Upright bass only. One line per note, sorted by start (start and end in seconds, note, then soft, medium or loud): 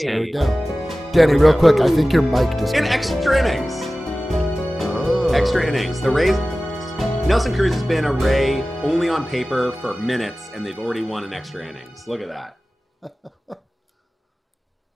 0.40 1.09 E2 medium
1.13 1.36 B1 medium
1.38 1.64 E2 medium
1.62 2.31 B1 medium
2.35 3.04 A1 medium
3.08 3.31 E2 medium
3.33 3.56 D2 medium
3.56 4.26 A1 medium
4.30 4.99 E2 loud
5.04 5.26 B1 medium
5.28 5.39 B1 medium
5.52 6.21 B1 medium
6.25 6.94 E2 medium
6.98 7.21 B1 medium
7.23 7.34 B1 medium
7.46 8.15 B1 medium
8.20 12.12 E2 medium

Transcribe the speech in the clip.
in There we go. Danny, we real go. quick, I think your mic In disconnected. extra innings, Oh, extra innings. The Rays, Nelson Cruz has been a Ray only on paper for minutes, and they've already won in extra innings. Look at that. All